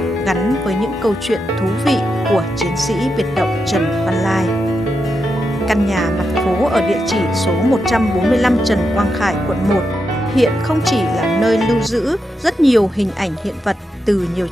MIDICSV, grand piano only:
0, 0, Header, 1, 2, 480
1, 0, Start_track
1, 0, Key_signature, 3, "major"
1, 0, Tempo, 750000
1, 952, Time_signature, 6, 3, 24, 8
1, 7593, End_track
2, 0, Start_track
2, 0, Title_t, "Grand piano"
2, 0, Program_c, 0, 0
2, 0, Control_c, 0, 64, 127
2, 0, Note_on_c, 0, 52, 48
2, 0, Note_on_c, 0, 59, 48
2, 214, Note_off_c, 0, 59, 0
2, 223, Note_on_c, 0, 59, 55
2, 928, Note_off_c, 0, 52, 0
2, 929, Note_off_c, 0, 59, 0
2, 953, Note_on_c, 0, 69, 71
2, 960, Control_c, 0, 64, 0
2, 1087, Control_c, 0, 64, 127
2, 1196, Note_on_c, 0, 57, 43
2, 1437, Note_on_c, 0, 61, 48
2, 2133, Note_off_c, 0, 57, 0
2, 2372, Note_off_c, 0, 69, 0
2, 2373, Note_off_c, 0, 61, 0
2, 2393, Note_on_c, 0, 52, 68
2, 2638, Note_on_c, 0, 57, 51
2, 2855, Note_off_c, 0, 57, 0
2, 2865, Note_on_c, 0, 57, 58
2, 3102, Note_off_c, 0, 57, 0
2, 3111, Note_on_c, 0, 57, 53
2, 3342, Note_off_c, 0, 57, 0
2, 3352, Note_on_c, 0, 57, 59
2, 3577, Note_off_c, 0, 57, 0
2, 3587, Note_on_c, 0, 57, 46
2, 3802, Note_off_c, 0, 52, 0
2, 3820, Note_off_c, 0, 57, 0
2, 3821, Note_on_c, 0, 62, 75
2, 3840, Control_c, 0, 64, 0
2, 3961, Control_c, 0, 64, 127
2, 4062, Note_on_c, 0, 57, 55
2, 4295, Note_on_c, 0, 59, 53
2, 4541, Note_on_c, 0, 47, 54
2, 4770, Note_off_c, 0, 57, 0
2, 4779, Note_on_c, 0, 57, 60
2, 5016, Note_on_c, 0, 54, 44
2, 5226, Note_off_c, 0, 59, 0
2, 5227, Note_off_c, 0, 62, 0
2, 5469, Note_off_c, 0, 47, 0
2, 5485, Note_off_c, 0, 57, 0
2, 5495, Note_on_c, 0, 57, 49
2, 5733, Note_on_c, 0, 59, 46
2, 5949, Note_off_c, 0, 54, 0
2, 5972, Note_on_c, 0, 50, 54
2, 6210, Note_on_c, 0, 69, 49
2, 6212, Note_on_c, 0, 74, 65
2, 6430, Note_off_c, 0, 57, 0
2, 6438, Note_off_c, 0, 74, 0
2, 6444, Note_off_c, 0, 50, 0
2, 6453, Note_on_c, 0, 78, 60
2, 6454, Note_on_c, 0, 50, 52
2, 6670, Note_off_c, 0, 59, 0
2, 6678, Note_off_c, 0, 78, 0
2, 6680, Note_off_c, 0, 69, 0
2, 6689, Note_off_c, 0, 50, 0
2, 6697, Note_on_c, 0, 69, 64
2, 6707, Control_c, 0, 64, 0
2, 6801, Control_c, 0, 64, 127
2, 6931, Note_on_c, 0, 57, 43
2, 7172, Note_on_c, 0, 61, 51
2, 7593, Note_off_c, 0, 57, 0
2, 7593, Note_off_c, 0, 61, 0
2, 7593, Note_off_c, 0, 69, 0
2, 7593, End_track
0, 0, End_of_file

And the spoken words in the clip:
gắn với những câu chuyện thú vị của chiến sĩ biệt động Trần Văn Lai. Căn nhà mặt phố ở địa chỉ số 145 Trần Quang Khải, quận 1 hiện không chỉ là nơi lưu giữ rất nhiều hình ảnh hiện vật từ nhiều